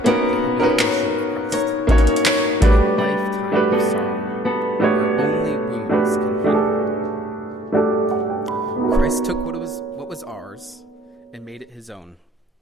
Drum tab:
HH |x-------x-------x---xxxxx---x---|--------------------------------|--------------------------------|--------------------------------|
CP |--------x---------------x-------|--------------------------------|--------------------------------|--------------------------------|
BD |--------------------o-------o---|--------------------------------|--------------------------------|--------------------------------|